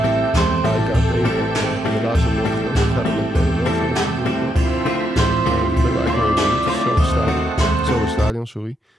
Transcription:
Already playing: fingered electric bass A1, tonewheel organ A3 C4 G4, horn section G4 A4, clean electric guitar E5
0.04 clean electric guitar A2 G3 C4 E4, ride
0.34 fingered electric bass E2, clean electric guitar C5, kick, snare, ride
0.64 fingered electric bass A1, clean electric guitar A2 G3 C4 E4 A4, ride
0.94 fingered electric bass A1, kick, ride
1.24 clean electric guitar A2 G3 C4 E4, horn section G4 A4, ride
1.55 snare, ride
1.85 clean electric guitar A2 G3 C4 E4, ride
2.15 fingered electric bass A1, horn section G4 A4, kick, ride
2.45 clean electric guitar A2 G3 C4 E4, ride
2.75 fingered electric bass A1, kick, snare, ride
3.05 clean electric guitar A2 G3 C4 E4, ride
3.35 fingered electric bass E2, kick, ride
3.65 clean electric guitar A2 G3 C4 E4, horn section G4 A4, ride
3.95 snare, ride
4.25 clean electric guitar A2 G3 C4 E4, ride
4.54 fingered electric bass D2, tonewheel organ F3 C4 E4, horn section D4 C5, kick, ride
4.85 clean electric guitar D3 A3 C4 F4, ride
5.16 fingered electric bass A1, clean electric guitar C5, kick, snare, ride
5.46 fingered electric bass D2, clean electric guitar D3 A3 C4 F4, ride
5.76 fingered electric bass D2, kick, ride
6.06 clean electric guitar D3 A3 C4 F4 D5, horn section D4 C5, ride
6.37 clean electric guitar D5, snare, ride
6.66 clean electric guitar D3 A3 C4 F4 D5, ride
6.95 fingered electric bass D#2, tonewheel organ A3 C4 F#4, horn section D#4 F#4 C5, kick, ride
7.00 clean electric guitar D#5
7.27 clean electric guitar D#3 A3 C4 F#4, ride
7.58 fingered electric bass D#2, clean electric guitar C5, kick, snare, ride
7.88 clean electric guitar D#3 A3 C4 F#4 A4, ride
8.18 fingered electric bass A2, kick, ride

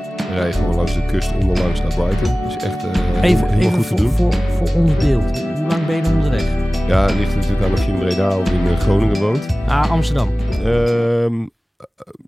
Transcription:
Already playing: string section D3 A3 F#4, upright piano F#3 A3 D4 F#4, vibraphone E5
0.04 shaker
0.19 snare, closed hi-hat, shaker
0.38 snare, shaker
0.52 analog synth bass E1, upright piano F#3 A3 D4, closed hi-hat, shaker
0.56 upright piano F#4
0.73 shaker
0.87 analog synth bass D1, vibraphone D5, closed hi-hat, shaker
1.08 shaker
1.22 vibraphone E5, closed hi-hat, shaker
1.42 kick, shaker
1.56 vibraphone D5, snare, closed hi-hat, shaker
1.76 shaker
1.91 closed hi-hat, shaker
2.11 snare, shaker
2.22 upright piano F#3 A3, vibraphone F#5, kick, closed hi-hat
2.27 upright piano D4, shaker
2.31 upright piano F#4
2.46 shaker
2.60 closed hi-hat, shaker
2.80 closed hi-hat, shaker
2.94 analog synth bass E1, snare, closed hi-hat, shaker
3.14 snare, shaker
3.28 analog synth bass E1, upright piano F#3 A3 D4, closed hi-hat, shaker
3.32 upright piano F#4
3.49 shaker
3.62 vibraphone D5, closed hi-hat, shaker
3.83 closed hi-hat, shaker
3.97 analog synth bass A1, kick, closed hi-hat, shaker
4.17 closed hi-hat, shaker
4.31 analog synth bass F#1, vibraphone C#5, snare, closed hi-hat, shaker
4.52 shaker
4.66 closed hi-hat, shaker
4.87 snare, shaker
4.98 string section E3 B3 G4, upright piano G3 B3, vibraphone E5, kick, closed hi-hat
5.02 analog synth bass E1, upright piano E4, shaker
5.06 upright piano G4
5.21 shaker
5.34 vibraphone E5, closed hi-hat, shaker
5.56 shaker
5.70 clean electric guitar E3, snare, closed hi-hat, shaker
5.89 snare, shaker
6.04 analog synth bass G1, clean electric guitar D3, upright piano G3 B3 E4, closed hi-hat, shaker
6.08 upright piano G4
6.24 shaker
6.39 analog synth bass D1, clean electric guitar E3, vibraphone D5, closed hi-hat, shaker
6.59 shaker
6.73 clean electric guitar B3, vibraphone E5, closed hi-hat, shaker
6.93 kick, shaker
7.08 vibraphone D5, snare, closed hi-hat, shaker
7.28 shaker
7.42 closed hi-hat, shaker
7.62 snare, shaker
7.74 upright piano G3 B3, vibraphone E5, kick, closed hi-hat, shaker
7.79 upright piano E4 G4
7.96 shaker
8.11 vibraphone E5, closed hi-hat, shaker
8.30 closed hi-hat, shaker
8.45 analog synth bass E1, clean electric guitar E3, snare, closed hi-hat, shaker
8.65 snare, shaker
8.78 analog synth bass G1, clean electric guitar D3, upright piano G3 B3 E4, closed hi-hat, shaker
8.83 upright piano G4
9.00 shaker
9.15 clean electric guitar E3, vibraphone D5, closed hi-hat, shaker
9.35 closed hi-hat, shaker
9.49 analog synth bass A1, clean electric guitar B3, vibraphone E5, kick, closed hi-hat, shaker
9.69 closed hi-hat, shaker
9.83 vibraphone B4, snare, closed hi-hat, shaker
10.04 shaker
10.18 closed hi-hat, shaker
10.39 snare, shaker
10.48 upright piano F#3 A3, vibraphone E5
10.52 analog synth bass E1, string section D3 A3 F#4, upright piano D4, vibraphone D5, kick, closed hi-hat, shaker
10.57 upright piano F#4
10.73 shaker
10.86 vibraphone D5, closed hi-hat, shaker

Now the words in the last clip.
Dan rij je gewoon langs de kust onderlangs naar Brighton. Is echt eh heel, Even, helemaal even goed te voor, doen. voor, voor ons beeld. Hoe, hoe lang ben je dan onderweg? Ja, het ligt er natuurlijk aan of je in Breda of in eh, Groningen woont. Nou, Amsterdam. Ehm, eh,